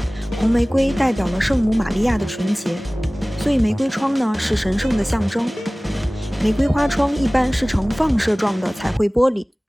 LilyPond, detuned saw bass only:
\new Staff \with { instrumentName = "Detuned saw bass" } { \clef bass \time 4/4 \key ees \dorian \tempo 4 = 160 aes,,4. r16 f,16 f,,8 c,16 r16 bes,,16 f,,16 f,,8 | ees,,4.~ ees,,16 ees,16 r4. aes,,8~ | aes,,4. r16 aes,16 r4. ees,8 | f,,4.~ f,,16 f,16 r4. aes,,8~ |
aes,,4. r16 f,16 f,,8 c,16 r16 bes,,16 f,,16 f,,8 | ees,,4.~ ees,,16 ees,16 r4. aes,,8 | }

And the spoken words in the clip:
红玫瑰代表了圣母玛利亚的纯洁，所以玫瑰窗呢是神圣的象征。玫瑰花窗一般是呈放射状的彩绘玻璃，